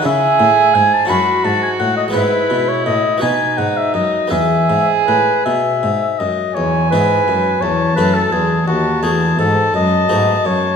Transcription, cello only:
\new Staff \with { instrumentName = "Cello" } { \clef bass \time 6/8 \key e \major \tempo 4. = 57 cis8 a,8 gis,8 fis,8 gis,8 a,8 | gis,8 b,8 a,8 b,8 gis,8 fis,8 | e,8 gis,8 a,8 b,8 gis,8 fis,8 | e,8 gis,8 fis,8 e,8 fis,8 e,8 |
dis,8 e,8 gis,8 fis,8 gis,8 fis,8 | }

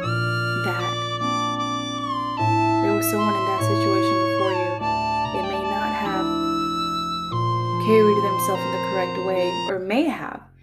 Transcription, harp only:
\new Staff \with { instrumentName = "Harp" } { \time 6/8 \key bes \lydian \tempo 4. = 50 bes,4. <bes c' d'>4. | a,4. a,4. | d,4. <f d' e'>4. | bes,8 f8 c'8 bes'4 f'8 | }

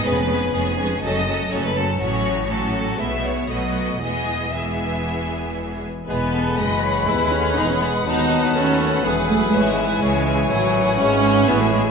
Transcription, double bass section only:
\new Staff \with { instrumentName = "Double bass section" } { \clef bass \time 4/4 \key e \major \tempo 4 = 122 eis,,4 eis,,4 fis,,4 fis,,4 | a,,2 b,,4 b,,4 | e,,2.~ e,,8 r8 | e,,4 fis,,4 dis,4 e,,4 |
dis,4 dis,4 e,,4 gis,,4 | cis,4 a,,4 gis,,4 a,,4 | }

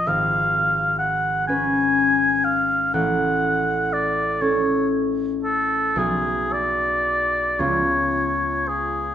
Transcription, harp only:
\new Staff \with { instrumentName = "Harp" } { \time 6/8 \key fis \minor \tempo 4. = 40 <gis,, f'>4. <cis' b'>4. | a,,4. <cis' a'>4. | <b,, b gis'>4. <cis, b eis'>4. | }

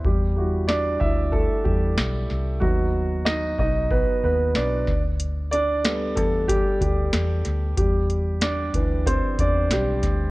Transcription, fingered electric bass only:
\new Staff \with { instrumentName = "Fingered electric bass" } { \clef bass \time 4/4 \key e \minor \tempo 4 = 93 e,4. d,8. r16 e,8 b,,8 c,8 | dis,4. b,,8. r16 dis,8 b,,8 d,8~ | d,4. e,8. r16 d,8 e,8 d,8 | e,4. d,8. r16 e,8 b,,8 d,8 | }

